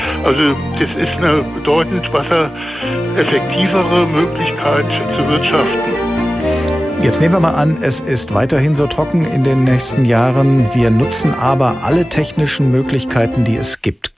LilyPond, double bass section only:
\new Staff \with { instrumentName = "Double bass section" } { \clef bass \time 3/4 \key bes \major \tempo 4 = 130 ees,4 f,,4 f,,4 | bes,,2~ bes,,8 r8 | bes,,4 c,4 a,,4 | bes,,4 a,,4 f,,4 |
g,,4 bes,,4 ees,4 | f,4 d,4 ees,4 | bes,,8 bes,,8 bes,,8 bes,,8 bes,,8 bes,,8 | bes,,8 bes,,8 bes,,8 bes,,8 bes,,8 bes,,8 |
\key f \major f,,8 f,,8 f,,8 f,,8 bes,,8 bes,,8 | c,8 c,8 c,8 c,8 c,8 c,8 | }